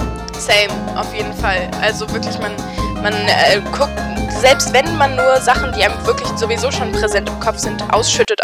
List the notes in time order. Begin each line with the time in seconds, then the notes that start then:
0.00 G1 F3 A3 D4 F4 A4
0.18 D5 F5 A#5, pandeiro, maracas
0.34 D5 F5, pandeiro, maracas, surdo
0.49 pandeiro, tamborim, maracas
0.69 G#1 G#2 F#3 C4 D#4 F#4 G#4 C5 F#5, pandeiro, tamborim, maracas, surdo
0.88 pandeiro, tamborim, maracas
1.02 F#4 G#4 C5 F#5, pandeiro, maracas
1.19 F#3 C4 D#4 F#4 G#4 C5 F#5, pandeiro, tamborim, maracas, surdo
1.39 D#2 D#3, pandeiro, maracas, surdo
1.56 F#3 C4 D#4 G#4 C5 F#5, pandeiro, tamborim, maracas
1.72 F#4 G#4 C5 F#5, pandeiro, tamborim, maracas
1.88 F#3 C4 D#4 G#4 C5 F#5, pandeiro, maracas, surdo
2.08 D#2 G#2 F#3 C4 D#4 F#4 G#4 C5 F#5, pandeiro, maracas, surdo
2.27 G#4 C5 F#5, pandeiro, tamborim, maracas
2.42 F#4 G#4 C5 F#5, pandeiro, tamborim, surdo
2.58 F#3 C4 D#4 F#4 G#4 C5 F#5, pandeiro, maracas, surdo
2.77 G#2 D#3 C5, pandeiro, tamborim, maracas, surdo
2.95 F#3 C4 D#4 G#4 C5 D#5 F#5, pandeiro, maracas
3.11 F#4 G#4 C5 F#5, pandeiro, maracas
3.24 A#5, pandeiro, tamborim, maracas
3.36 G#5
3.46 C#2 C#3 F3 G#3 F4 C5 C#5 F5 G5, pandeiro, tamborim, maracas, surdo
3.66 C5, pandeiro, tamborim, maracas
3.80 F4 C5 C#5 D#5 F5, pandeiro, maracas
3.96 F3 G#3 C4 F4 C5 C#5 F5 G#5, pandeiro, tamborim, maracas, surdo
4.16 G#1 G#2 G5, pandeiro, maracas, surdo
4.28 G#5
4.35 F3 G#3 C4 C5 C#5 F5, pandeiro, tamborim, maracas
4.39 G5
4.50 F4 C5 C#5 F5, pandeiro, tamborim
4.66 F3 G#3 C4 C5 C#5 F5 G5, pandeiro, maracas, surdo
4.85 G#1 C#3 F3 G#3 C4 F4 C5 C#5 F5 G#5, pandeiro, maracas, surdo
5.03 C5 C#5 F5 G5, pandeiro, tamborim, maracas
5.18 F4 C5 C#5 F5, pandeiro, tamborim, surdo
5.35 F3 G#3 C4 F4 C5 C#5 D#5 F5, pandeiro, maracas, surdo
5.55 D#2 G#2 F5, pandeiro, tamborim, maracas, surdo
5.72 F3 G#3 C4 C5 C#5 F5 G5, pandeiro, maracas
5.88 F4 C5 C#5 D#5 F5, pandeiro, surdo
6.04 C#5, pandeiro, tamborim, maracas
6.24 F2 D#3 G#3 C4 D#4 G#4 C5 F5, pandeiro, tamborim, maracas, surdo
6.42 G#4, pandeiro, tamborim, maracas
6.57 D#4 G#4 A#4 C5 F5, pandeiro, maracas
6.73 D#3 G#3 C4 D#4 G4 G#4 C5 F5, pandeiro, tamborim, maracas, surdo
6.93 C2 C3 G#4, pandeiro, maracas, surdo
7.11 D#3 G#3 C4 G#4 C5 F5, pandeiro, tamborim, maracas
7.27 D#4 G#4 C5 F5, pandeiro, tamborim, maracas
7.43 G#4 C5 F5, pandeiro, maracas, surdo
7.62 A#1 A#2 F3 G#3 D4 A#4 D5 G#5, pandeiro, maracas, surdo
7.80 A#4 D5 G#5, pandeiro, tamborim, maracas
7.96 G#2 D4 A#4 D5 G#5, pandeiro, tamborim, surdo
8.12 F3 G#3 D4 A#4 D5 G#5, pandeiro, maracas, surdo